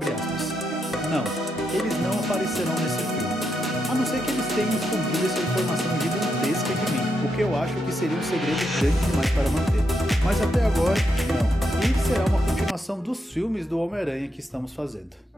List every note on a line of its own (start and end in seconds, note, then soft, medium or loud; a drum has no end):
0.00 riser medium
0.07 0.15 E3 medium
0.07 0.15 G3 medium
0.07 0.15 B3 medium
0.07 0.12 E4 loud
0.07 0.15 G4 medium
0.07 cross-stick medium
0.07 closed hi-hat soft
0.18 0.33 E3 medium
0.18 0.33 G3 medium
0.18 0.33 B3 medium
0.18 0.25 E4 loud
0.18 0.33 G4 medium
0.18 0.41 E5 medium
0.18 0.41 G5 loud
0.18 closed hi-hat medium
0.29 0.32 E3 medium
0.29 closed hi-hat soft
0.39 0.55 E3 medium
0.39 0.55 G3 medium
0.39 0.55 B3 medium
0.39 0.42 D#4 loud
0.39 0.55 G4 medium
0.39 open hi-hat loud
0.50 0.81 E5 medium
0.50 0.81 G5 medium
0.50 closed hi-hat soft
0.61 0.64 G4 medium
0.61 closed hi-hat medium
0.72 0.79 E3 medium
0.72 0.79 G3 medium
0.72 0.79 B3 medium
0.72 0.75 D#4 medium
0.72 0.79 G4 medium
0.83 0.98 E3 medium
0.83 0.98 G3 medium
0.83 0.98 B3 medium
0.83 0.98 G4 medium
0.83 0.88 B4 medium
0.83 open hi-hat medium
0.93 0.98 E4 loud
0.93 1.17 D#5 medium
0.93 1.17 F#5 medium
0.93 cross-stick medium
0.93 closed hi-hat soft
1.04 1.12 E3 medium
1.04 1.12 G3 loud
1.04 1.12 B3 medium
1.04 1.12 G4 medium
1.04 1.12 E5 medium
1.04 closed hi-hat medium
1.15 1.22 E3 medium
1.15 1.22 G3 medium
1.15 1.22 B3 medium
1.15 1.22 G4 medium
1.15 closed hi-hat soft
1.26 1.41 E3 medium
1.26 1.41 G3 medium
1.26 1.41 B3 medium
1.26 1.41 G4 medium
1.26 1.49 B4 medium
1.26 1.49 D#5 medium
1.26 1.33 E5 medium
1.26 cross-stick medium
1.26 open hi-hat loud
1.36 1.40 E4 medium
1.36 closed hi-hat medium
1.47 1.55 E3 medium
1.47 1.55 G3 medium
1.47 1.55 B3 medium
1.47 1.55 G4 medium
1.47 closed hi-hat medium
1.58 1.73 E3 medium
1.58 1.73 G3 medium
1.58 1.73 B3 medium
1.58 1.61 D#4 loud
1.58 1.73 G4 medium
1.58 1.81 G4 medium
1.58 1.81 B4 loud
1.58 closed hi-hat soft
1.69 open hi-hat medium
1.80 1.87 E3 medium
1.80 1.87 G3 medium
1.80 1.87 B3 medium
1.80 1.85 E4 loud
1.80 1.87 G4 medium
1.80 cross-stick medium
1.80 closed hi-hat soft
1.90 2.06 D#3 medium
1.90 2.06 F#3 medium
1.90 2.06 B3 medium
1.90 1.98 B3 medium
1.90 2.06 F#4 medium
1.90 2.14 D#5 medium
1.90 2.14 F#5 medium
1.90 snare soft
1.90 closed hi-hat medium
1.90 shaker soft
2.01 2.04 B2 medium
2.01 shaker soft
2.12 2.27 D#3 medium
2.12 2.27 F#3 medium
2.12 2.15 A3 loud
2.12 2.27 B3 medium
2.12 2.27 F#4 medium
2.12 open hi-hat loud
2.12 shaker medium
2.23 2.54 D#5 medium
2.23 2.54 F#5 medium
2.23 snare soft
2.23 closed hi-hat soft
2.23 shaker soft
2.34 2.37 D#4 medium
2.34 closed hi-hat medium
2.34 shaker soft
2.44 2.52 D#3 medium
2.44 2.52 F#3 medium
2.44 2.47 A3 medium
2.44 2.52 B3 medium
2.44 2.52 F#4 medium
2.44 shaker soft
2.55 2.70 D#3 medium
2.55 2.70 F#3 loud
2.55 2.70 B3 medium
2.55 2.70 F#4 medium
2.55 2.60 F#4 medium
2.55 snare medium
2.55 open hi-hat medium
2.55 shaker medium
2.66 2.71 B3 loud
2.66 2.75 D#5 medium
2.66 2.75 F#5 medium
2.66 closed hi-hat soft
2.66 shaker soft
2.77 2.84 D#3 medium
2.77 2.84 F#3 medium
2.77 2.84 B3 medium
2.77 2.84 F#4 medium
2.77 3.00 D#5 medium
2.77 3.00 F#5 loud
2.77 snare medium
2.77 closed hi-hat medium
2.77 shaker soft
2.88 2.91 B2 medium
2.88 2.95 D#3 medium
2.88 2.95 F#3 medium
2.88 2.95 B3 medium
2.88 2.95 F#4 medium
2.88 closed hi-hat soft
2.88 shaker soft
2.98 3.13 D#3 medium
2.98 3.13 F#3 medium
2.98 3.01 A3 medium
2.98 3.13 B3 medium
2.98 3.13 F#4 loud
2.98 open hi-hat loud
2.98 shaker medium
3.09 3.40 D#5 medium
3.09 3.40 F#5 medium
3.09 closed hi-hat medium
3.09 shaker soft
3.20 3.27 D#3 medium
3.20 3.27 F#3 medium
3.20 3.27 B3 medium
3.20 3.23 D#4 medium
3.20 3.27 F#4 medium
3.20 closed hi-hat medium
3.20 shaker soft
3.31 3.46 D#3 medium
3.31 3.46 F#3 medium
3.31 3.34 A3 medium
3.31 3.46 B3 medium
3.31 3.46 F#4 medium
3.31 closed hi-hat soft
3.31 shaker soft
3.41 3.47 F#4 medium
3.41 snare medium
3.41 open hi-hat medium
3.41 shaker medium
3.52 3.60 D#3 medium
3.52 3.60 F#3 loud
3.52 3.57 B3 medium
3.52 3.60 B3 medium
3.52 3.60 F#4 medium
3.52 3.61 D#5 medium
3.52 3.61 F#5 medium
3.52 closed hi-hat soft
3.52 shaker soft
3.63 3.78 D#3 medium
3.63 3.78 F#3 medium
3.63 3.71 B3 medium
3.63 3.78 B3 medium
3.63 3.78 F#4 medium
3.63 3.86 D#5 medium
3.63 3.86 F#5 medium
3.63 snare medium
3.63 closed hi-hat medium
3.63 shaker soft
3.74 3.77 B2 medium
3.74 shaker soft
3.85 4.00 D#3 medium
3.85 4.00 F#3 medium
3.85 3.88 A3 loud
3.85 4.00 B3 medium
3.85 4.00 F#4 medium
3.85 open hi-hat loud
3.85 shaker medium
3.95 4.27 D#5 medium
3.95 4.27 F#5 medium
3.95 closed hi-hat medium
3.95 shaker soft
4.06 4.09 D#4 medium
4.06 closed hi-hat medium
4.06 shaker soft
4.17 4.25 D#3 medium
4.17 4.25 F#3 medium
4.17 4.20 A3 medium
4.17 4.25 B3 medium
4.17 4.25 F#4 medium
4.17 shaker soft
4.28 4.43 D#3 medium
4.28 4.43 F#3 medium
4.28 4.43 B3 medium
4.28 4.43 F#4 medium
4.28 4.33 F#4 medium
4.28 snare medium
4.28 open hi-hat medium
4.28 shaker medium
4.39 4.44 B3 loud
4.39 4.48 D#5 medium
4.39 4.48 F#5 medium
4.39 closed hi-hat medium
4.39 shaker soft
4.49 4.57 D#3 medium
4.49 4.57 F#3 medium
4.49 4.57 B3 loud
4.49 4.57 B3 medium
4.49 4.57 F#4 medium
4.49 4.73 D#5 medium
4.49 4.73 F#5 medium
4.49 snare medium
4.49 closed hi-hat medium
4.49 shaker soft
4.60 4.63 B2 medium
4.60 4.68 D#3 loud
4.60 4.68 F#3 medium
4.60 4.68 B3 medium
4.60 4.68 F#4 medium
4.60 closed hi-hat soft
4.60 shaker soft
4.71 4.86 D#3 medium
4.71 4.86 F#3 medium
4.71 4.74 A3 loud
4.71 4.86 B3 medium
4.71 4.86 F#4 medium
4.71 open hi-hat loud
4.71 shaker medium
4.82 5.13 D#5 medium
4.82 5.13 F#5 loud
4.82 snare medium
4.82 closed hi-hat medium
4.82 shaker soft
4.93 5.00 D#3 medium
4.93 5.00 F#3 medium
4.93 5.00 B3 medium
4.93 4.96 D#4 medium
4.93 5.00 F#4 medium
4.93 closed hi-hat medium
4.93 shaker soft
5.03 5.19 D#3 medium
5.03 5.19 F#3 medium
5.03 5.07 A3 medium
5.03 5.19 B3 medium
5.03 5.19 F#4 medium
5.03 closed hi-hat soft
5.03 shaker soft
5.14 5.19 F#4 medium
5.14 snare medium
5.14 open hi-hat medium
5.14 shaker medium
5.25 5.33 D#3 medium
5.25 5.33 F#3 medium
5.25 5.30 B3 loud
5.25 5.33 B3 medium
5.25 5.33 F#4 medium
5.25 5.34 D#5 medium
5.25 5.34 F#5 medium
5.25 closed hi-hat medium
5.25 shaker soft
5.36 5.51 C3 medium
5.36 5.51 F#3 medium
5.36 5.51 A3 medium
5.36 5.43 B3 medium
5.36 5.51 F#4 loud
5.36 5.59 D#5 medium
5.36 5.59 F#5 loud
5.36 snare medium
5.36 closed hi-hat medium
5.36 shaker soft
5.47 5.50 B2 medium
5.47 shaker soft
5.57 5.72 C3 medium
5.57 5.72 F#3 medium
5.57 5.72 A3 medium
5.57 5.60 A3 loud
5.57 5.72 F#4 medium
5.57 snare medium
5.57 open hi-hat loud
5.57 shaker medium
5.68 5.77 D#5 medium
5.68 5.77 F#5 medium
5.68 closed hi-hat medium
5.68 shaker soft
5.79 5.87 B3 loud
5.79 6.02 D#5 medium
5.79 6.02 F#5 loud
5.79 snare medium
5.79 closed hi-hat medium
5.79 shaker soft
5.90 5.93 B2 medium
5.90 5.97 C3 medium
5.90 5.97 F#3 medium
5.90 5.97 A3 medium
5.90 5.97 F#4 medium
5.90 shaker soft
6.00 6.16 C3 medium
6.00 6.16 F#3 loud
6.00 6.16 A3 loud
6.00 6.04 A3 loud
6.00 6.16 F#4 medium
6.00 snare medium
6.00 open hi-hat medium
6.00 shaker medium
6.11 6.20 D#5 medium
6.11 6.20 F#5 medium
6.11 closed hi-hat medium
6.11 shaker soft
6.22 6.30 C3 loud
6.22 6.30 F#3 medium
6.22 6.30 A3 medium
6.22 6.30 B3 loud
6.22 6.30 F#4 medium
6.22 6.45 D#5 medium
6.22 6.45 F#5 loud
6.22 snare medium
6.22 closed hi-hat medium
6.22 shaker soft
6.33 6.36 B2 medium
6.33 6.40 C3 loud
6.33 6.40 F#3 medium
6.33 6.40 A3 medium
6.33 6.40 F#4 medium
6.33 closed hi-hat soft
6.33 shaker soft
6.44 6.59 C3 loud
6.44 6.59 F#3 medium
6.44 6.47 A3 loud
6.44 6.59 A3 medium
6.44 6.59 F#4 loud
6.44 snare medium
6.44 open hi-hat loud
6.44 shaker medium
6.54 6.64 D#5 medium
6.54 6.64 F#5 loud
6.54 closed hi-hat medium
6.54 shaker soft
6.65 6.73 C3 medium
6.65 6.73 F#3 medium
6.65 6.73 A3 medium
6.65 6.73 B3 loud
6.65 6.73 F#4 medium
6.65 6.89 D#5 medium
6.65 6.89 F#5 loud
6.65 snare medium
6.65 closed hi-hat medium
6.65 shaker soft
6.76 6.79 B2 medium
6.76 6.91 C3 medium
6.76 6.91 F#3 medium
6.76 6.91 A3 medium
6.76 6.91 F#4 medium
6.76 closed hi-hat soft
6.76 shaker soft
6.87 6.90 A3 loud
6.87 snare medium
6.87 open hi-hat medium
6.87 shaker medium
6.98 7.05 C3 medium
6.98 7.05 F#3 medium
6.98 7.05 A3 medium
6.98 7.05 F#4 medium
6.98 7.07 D#5 medium
6.98 7.07 F#5 medium
6.98 closed hi-hat medium
6.98 shaker soft
7.09 7.24 C3 medium
7.09 7.24 F#3 medium
7.09 7.24 A3 loud
7.09 7.24 F#4 loud
7.30 7.45 C3 medium
7.30 7.45 F#3 medium
7.30 7.45 A3 medium
7.30 7.45 F#4 medium
7.62 7.70 C3 medium
7.62 7.70 F#3 medium
7.62 7.70 A3 medium
7.62 7.70 F#4 medium
7.73 7.88 C3 loud
7.73 7.88 F#3 medium
7.73 7.88 A3 medium
7.73 7.88 F#4 medium
7.95 8.02 C3 medium
7.95 8.02 F#3 medium
7.95 8.02 A3 loud
7.95 8.02 F#4 medium
7.95 reverse cymbal medium
8.05 8.13 C3 medium
8.05 8.13 F#3 medium
8.05 8.13 A3 medium
8.05 8.13 F#4 medium
8.16 8.31 C3 loud
8.16 8.31 F#3 medium
8.16 8.31 A3 medium
8.16 8.31 F#4 loud
8.38 8.46 C3 medium
8.38 8.46 F#3 medium
8.38 8.46 A3 medium
8.38 8.46 F#4 medium
8.49 8.64 C3 medium
8.49 8.64 F#3 medium
8.49 8.64 A3 medium
8.49 8.64 F#4 medium
8.60 clap medium
8.70 8.78 C3 medium
8.70 8.78 F#3 medium
8.70 8.78 A3 medium
8.70 8.78 F#4 loud
8.81 8.96 E3 medium
8.81 8.96 G3 medium
8.81 8.96 B3 medium
8.81 8.89 E4 loud
8.81 8.96 G4 medium
8.81 9.04 G4 medium
8.81 9.04 E5 loud
8.81 kick loud
8.81 closed hi-hat medium
8.81 crash loud
8.81 shaker soft
8.92 9.00 E2 medium
8.92 8.95 E3 medium
8.92 shaker soft
9.03 9.10 E2 loud
9.03 9.18 E3 medium
9.03 9.18 G3 medium
9.03 9.18 B3 medium
9.03 9.06 D#4 loud
9.03 9.18 G4 medium
9.03 open hi-hat loud
9.03 shaker medium
9.13 9.21 E2 loud
9.13 9.44 G4 medium
9.13 9.45 E5 loud
9.13 closed hi-hat medium
9.13 shaker soft
9.24 9.27 G4 medium
9.24 kick loud
9.24 clap loud
9.24 closed hi-hat medium
9.24 shaker soft
9.35 9.43 E2 medium
9.35 9.43 E3 medium
9.35 9.43 G3 medium
9.35 9.43 B3 medium
9.35 9.38 D#4 medium
9.35 9.43 G4 medium
9.35 shaker soft
9.46 9.53 E2 loud
9.46 9.61 E3 medium
9.46 9.61 G3 medium
9.46 9.61 B3 medium
9.46 9.61 G4 medium
9.46 9.51 B4 medium
9.46 open hi-hat medium
9.46 shaker medium
9.56 9.64 E2 medium
9.56 9.62 E4 loud
9.56 9.80 G4 medium
9.56 9.80 E5 medium
9.56 closed hi-hat medium
9.56 shaker soft
9.67 9.75 E3 medium
9.67 9.75 G3 medium
9.67 9.75 B3 medium
9.67 9.75 G4 loud
9.67 9.75 E5 medium
9.67 kick loud
9.67 closed hi-hat medium
9.67 shaker soft
9.78 9.86 E2 medium
9.78 9.86 E3 medium
9.78 9.86 G3 medium
9.78 9.86 B3 medium
9.78 9.86 G4 medium
9.78 closed hi-hat soft
9.78 shaker soft
9.89 9.97 E2 loud
9.89 10.04 E3 medium
9.89 10.04 G3 medium
9.89 10.04 B3 medium
9.89 10.12 G4 medium
9.89 10.04 G4 medium
9.89 9.97 E5 medium
9.89 10.12 E5 loud
9.89 open hi-hat loud
9.89 shaker medium
10.00 10.07 E2 medium
10.00 10.03 E4 medium
10.00 closed hi-hat medium
10.00 shaker soft
10.11 10.18 E3 medium
10.11 10.18 G3 medium
10.11 10.18 B3 medium
10.11 10.18 G4 medium
10.11 kick loud
10.11 clap loud
10.11 closed hi-hat medium
10.11 shaker soft
10.21 10.29 E2 medium
10.21 10.37 E3 medium
10.21 10.37 G3 medium
10.21 10.37 B3 medium
10.21 10.25 D#4 loud
10.21 10.45 G4 medium
10.21 10.37 G4 medium
10.21 10.45 B4 loud
10.21 closed hi-hat soft
10.21 shaker soft
10.32 10.40 E2 loud
10.32 open hi-hat loud
10.32 shaker medium
10.43 10.51 E2 loud
10.43 10.51 E3 medium
10.43 10.51 G3 medium
10.43 10.51 B3 medium
10.43 10.48 E4 loud
10.43 10.51 G4 medium
10.43 cross-stick medium
10.43 closed hi-hat medium
10.43 shaker soft
10.54 10.69 E3 medium
10.54 10.69 G3 medium
10.54 10.69 B3 medium
10.54 10.61 E4 medium
10.54 10.69 G4 medium
10.54 10.77 E5 medium
10.54 10.77 G5 loud
10.54 kick loud
10.54 closed hi-hat medium
10.54 shaker soft
10.65 10.72 E2 medium
10.65 10.68 E3 medium
10.65 shaker soft
10.75 10.83 E2 loud
10.75 10.90 E3 medium
10.75 10.90 G3 medium
10.75 10.90 B3 medium
10.75 10.78 D#4 loud
10.75 10.90 G4 medium
10.75 open hi-hat loud
10.75 shaker medium
10.86 10.94 E2 medium
10.86 11.17 E5 medium
10.86 11.17 G5 medium
10.86 closed hi-hat medium
10.86 shaker soft
10.97 11.00 G4 medium
10.97 kick loud
10.97 clap loud
10.97 closed hi-hat medium
10.97 shaker soft
11.08 11.15 E2 medium
11.08 11.15 E3 medium
11.08 11.15 G3 medium
11.08 11.15 B3 medium
11.08 11.11 D#4 medium
11.08 11.15 G4 medium
11.08 shaker soft
11.18 11.26 E2 medium
11.18 11.34 E3 medium
11.18 11.34 G3 medium
11.18 11.34 B3 medium
11.18 11.34 G4 medium
11.18 11.24 B4 medium
11.18 clap medium
11.18 open hi-hat loud
11.18 shaker medium
11.29 11.37 E2 medium
11.29 11.34 E4 loud
11.29 11.53 E5 medium
11.29 11.53 G5 medium
11.29 cross-stick medium
11.29 closed hi-hat medium
11.29 shaker soft
11.40 11.48 E3 medium
11.40 11.48 G3 medium
11.40 11.48 B3 medium
11.40 11.48 G4 medium
11.40 11.48 E5 medium
11.40 kick loud
11.40 closed hi-hat medium
11.40 shaker soft
11.51 11.59 E2 medium
11.51 11.59 E3 medium
11.51 11.58 G3 medium
11.51 11.58 B3 medium
11.51 11.59 G4 medium
11.51 closed hi-hat soft
11.51 shaker soft
11.62 11.69 E2 loud
11.62 11.77 E3 medium
11.62 11.77 G3 medium
11.62 11.77 B3 loud
11.62 11.77 G4 medium
11.62 11.69 E5 medium
11.62 11.85 E5 medium
11.62 11.85 G5 loud
11.62 cross-stick medium
11.62 open hi-hat loud
11.62 shaker medium
11.72 11.80 E2 medium
11.72 11.75 E4 medium
11.72 closed hi-hat medium
11.72 shaker soft
11.83 11.91 E3 medium
11.83 11.91 G3 medium
11.83 11.91 B3 medium
11.83 11.91 G4 medium
11.83 kick loud
11.83 clap loud
11.83 closed hi-hat medium
11.83 shaker soft
11.94 12.02 E2 medium
11.94 12.09 E3 medium
11.94 12.09 G3 medium
11.94 12.09 B3 medium
11.94 11.97 D#4 loud
11.94 12.09 G4 medium
11.94 12.17 G4 medium
11.94 12.17 E5 loud
11.94 closed hi-hat soft
11.94 shaker soft
12.05 12.13 E2 loud
12.05 open hi-hat medium
12.05 shaker medium
12.15 12.23 E2 loud
12.15 12.23 E3 medium
12.15 12.23 G3 medium
12.15 12.23 B3 medium
12.15 12.21 E4 loud
12.15 12.23 G4 loud
12.15 cross-stick medium
12.15 closed hi-hat medium
12.15 shaker soft
12.26 12.42 E3 medium
12.26 12.42 G3 medium
12.26 12.42 B3 medium
12.26 12.34 E4 loud
12.26 12.42 G4 medium
12.26 12.50 G4 medium
12.26 12.50 E5 loud
12.26 kick loud
12.26 closed hi-hat medium
12.26 shaker soft
12.37 12.45 E2 medium
12.37 12.40 E3 medium
12.37 shaker soft
12.48 12.56 E2 loud
12.48 12.63 E3 medium
12.48 12.63 G3 medium
12.48 12.63 B3 medium
12.48 12.51 D#4 loud
12.48 12.63 G4 medium
12.48 open hi-hat loud
12.48 shaker medium
12.59 12.66 E2 medium
12.59 12.71 G4 medium
12.59 12.71 E5 loud
12.59 closed hi-hat medium
12.59 shaker soft